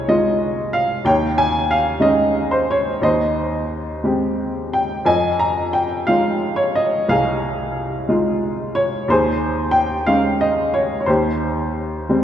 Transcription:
upright piano
Already playing: C2 G#3 D#4 F4 G#4 C#5 D#5 F5
0.08 G#3 D#4 F4 D#5
0.73 F5
1.05 D#2 C#5 G5
1.38 G#5
1.71 F5
2.00 G#3 C#4 D#4 D#5
2.51 C5
2.71 C#5
3.02 D#2 C5 D#5
4.04 G#3 C4 G4
4.73 G5
5.05 F2 D#5 G#5
5.39 A#5
5.73 G5
6.07 G#3 D#4 F4 F5
6.56 C#5
6.75 D#5
7.08 C2 G#4 F5
8.09 G#3 D#4 F4
8.75 C#5
9.08 D#2 G#4 C5
9.71 G5
10.07 G#3 C#4 D#4 F5
10.41 D#5
10.74 C#5
11.00 C#5
11.06 D#2 G4 C5
12.09 G3 G#3 C4

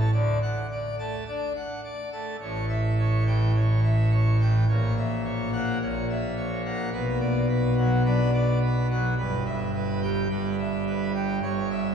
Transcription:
pipe organ
0.00 C#5 A5
0.13 D2 D3 D5
0.42 F#5
0.71 D5
0.99 A3 A5
1.28 D4 D5
1.56 F#5
1.84 D5
2.12 A3 A5
2.41 A1 A2 C#5
2.69 E5
2.99 C#5
3.27 E3 G5
3.55 C#5
3.83 E5
4.11 C#5
4.40 E3 G5
4.68 A#1 A#2 C#5
4.97 E5
5.25 C#5
5.53 A#3 F#5
5.81 A#1 A#2 C#5
6.10 E5
6.37 C#5
6.65 A#3 F#5
6.93 B1 B2 B4
7.21 D5
7.49 B4
7.77 F#3 F#5
8.05 D4 B4
8.34 D5
8.62 B4
8.90 F#3 F#5
9.18 G1 G2 B4
9.46 E5
9.74 B4
10.02 G3 G5
10.30 G1 G2 B4
10.59 E5
10.87 B4
11.15 G3 G5
11.43 G1 G2 C#5
11.71 E5

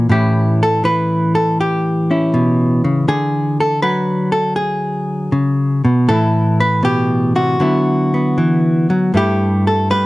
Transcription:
hollow-body jazz guitar
Already playing: E4
0.09 A2 E3 C#4 E4 G4
0.63 A4
0.84 E3 B4
1.35 A4
1.61 G4
2.11 C#4 E4
2.34 B2
2.84 C#3
3.08 D3 G#4
3.60 A4
3.82 F#3 B4
4.32 A4
4.56 G#4
5.32 C#3
5.85 B2
6.08 A2 E3 E4 A4
6.60 B4
6.83 B2 G4
7.36 C3 F#4
7.60 D3 F#3 B3 E4
8.14 B3
8.38 E3
8.90 F#3
9.14 G2 G3 A3 E4 G4
9.67 A4
9.90 G3 B4

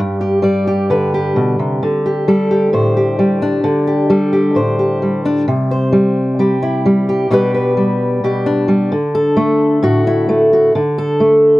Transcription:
steel-string acoustic guitar
Already playing: G2 G3 G4
0.21 G4
0.42 G3 D5
0.67 G4
0.90 D3 B4
1.14 G4
1.36 B2
1.59 C3
1.83 D3
2.06 G4
2.28 G3 A4
2.51 G4
2.73 A2 C5
2.97 G4
3.19 G3
3.42 D4
3.64 D3
3.87 G4
4.10 G3 A4
4.33 G4
4.55 A2 C5
4.79 G4
5.02 G3
5.25 D4
5.48 C3
5.71 C5
5.92 G3
6.39 G3 G4
6.63 E4
6.86 G3
7.09 G4
7.31 B2 G3 D4 G4 B4
7.54 B4
7.77 G3
8.24 B2 G4
8.46 D4
8.68 G3
8.92 D3
9.15 A4
9.37 A3
9.83 A2 F#4
10.07 E4
10.29 A3
10.53 F#4
10.75 D3
10.98 A4
11.20 A3

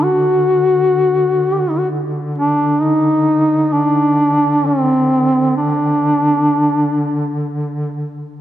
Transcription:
duduk
Already playing: D3
0.03 F#4
1.52 G4
1.60 F#4
1.70 D#4
1.78 F#4
2.38 D4
2.82 D#4
3.73 D4
4.66 C4
5.56 D4

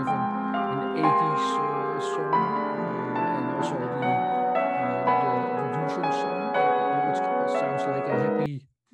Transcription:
grand piano
Already playing: F2 C4
0.07 G#3 G5
0.34 C4
0.54 G4 F5
0.81 C4
1.03 A#3 G5 G#5 C6
1.30 C4
1.51 G#4
1.73 G4
1.92 G#4
2.13 G4
2.33 D2 B5
2.56 D4
2.78 F3
2.99 D4
3.16 E4 A5
3.37 D4
3.59 E2
3.81 B3
4.02 F#3 F#5
4.31 B3
4.55 C#4 E5
4.83 B3
5.07 A#3 F#5 G#5 B5
5.33 B3
5.57 G#4
5.81 C#4
6.03 G#4 G#5
6.29 C#4
6.54 G#4 B4 C#5 F#5
6.81 C#4
7.07 F#3
7.31 B3
7.55 C#4 E5
7.85 G#4
8.10 G#2 A#4 B4 D#5
8.39 B3

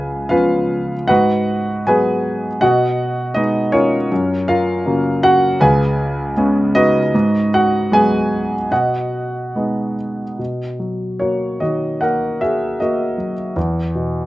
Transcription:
grand piano
Already playing: C#2 G#4 B4 F5 G#5
0.29 F3 B3 C#4 F4 B4 F5
1.08 G#2 F#4 B4 D#5 F#5
1.87 F#3 G#3 B3 G#4 B4 G#5
2.61 B2 F#4 D#5 F#5
3.34 G#3 B3 D#4 D#5
3.72 C#4 F4 A#4 C#5
4.12 F#2
4.48 F4 A#4 F5
4.86 C#3 F#3 A#3
5.23 F#4 F#5
5.60 C#2 G#4 B4 F5 G#5
6.37 G#3 B3 C#4
6.75 D#4 F#4 B4 D#5
7.14 G#2
7.54 F#4 F#5
7.92 F#3 G#3 B3 G#4 B4 G#5
8.71 B2 F#4 D#5 F#5
9.55 G#3 B3 D#4
10.39 B2
10.79 F#3
11.19 A#3 F#4 C#5
11.60 D#3 F#4 D#5
12.01 A#3 A#4 F#5
12.41 F#4 G#4 E5
12.80 A#3 F#4 D#5
13.18 F#3
13.56 E2
13.95 B2

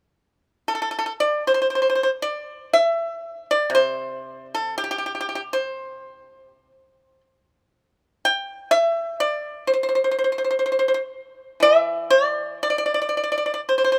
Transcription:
pipa
0.68 A4
0.75 A4
0.82 A4
0.91 A4
0.99 A4
1.06 A4
1.20 D5
1.47 C5
1.54 C5
1.62 C5
1.70 C5
1.75 C5
1.82 C5
1.90 C5
1.95 C5
2.03 C5
2.22 D5
2.73 E5
3.51 D5
3.70 C3
3.75 C5
4.55 A4
4.78 G4
4.84 G4
4.91 G4
4.98 G4
5.06 G4
5.15 G4
5.21 G4
5.29 G4
5.35 G4
5.53 C5
8.25 G5
8.71 E5
9.20 D5
9.67 C5
9.74 C5
9.83 C5
9.89 C5
9.95 C5
10.04 C5
10.11 C5
10.19 C5
10.24 C5
10.32 C5
10.38 C5
10.44 C5
10.51 C5
10.59 C5
10.66 C5
10.72 C5
10.79 C5
10.88 C5
10.94 C5
11.60 E3 E5
12.10 D5
12.63 D5
12.70 D5
12.78 D5
12.86 D5
12.94 D5
13.02 D5
13.09 D5
13.17 D5
13.24 D5
13.32 D5
13.38 D5
13.46 D5
13.54 D5
13.69 C5
13.78 C5
13.84 C5
13.92 C5

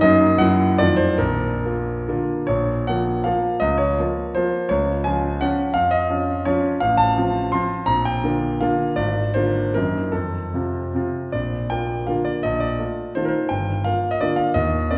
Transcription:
grand piano
0.01 F#2 F#3 A#3 D#4 D#5
0.38 F#2 F#3 A#3 E4 F#5
0.78 F2 D#3 A3 F4 D5
0.96 C5
1.18 A#1 A#4
1.65 A#3 F4
2.08 D3 A#3 F4
2.47 A#1 C#5
2.87 F3 A#3 F4 F#5
3.24 F3 A#3 F4 F5
3.60 C#2 D#5
3.78 C#5
3.99 F3 A#3 F4
4.35 F3 A#3 F4 C5
4.69 C#2 C#5
5.04 F3 C#4 F4 G#5
5.41 F3 C#4 F4 F#5
5.74 F2 F5
5.91 D#5
6.10 F3 C#4 F4
6.45 F3 C#4 F4 C#5
6.80 A1 F5
6.97 A5
7.17 F3 C4 F4
7.52 F3 C4 F4 C6
7.86 A#1 A#5
8.05 G5
8.24 D3 A#3 F4
8.61 D3 A#3 F4 F5
8.96 G#1 D5
9.34 D3 A#3 F4 C5
9.74 F#2 D#3 A#3 D#4 A#4
10.12 F2 A4
10.54 C3 C4 F4
10.94 C3 C4 F4
11.32 A#1 D5
11.70 A#3 F4 G5
12.07 D3 A#3 F4 F5
12.25 D5
12.43 A#1 D#5
12.60 D5
12.79 A3 F4
13.15 D#3 A3 F4 C5
13.25 A#4 C5
13.49 G1 G5
13.84 A#3 F4 F5
14.11 D#5
14.21 D3 A#3 F4 D5
14.36 F5
14.54 D#2 D#5
14.91 C4 A#4 D5

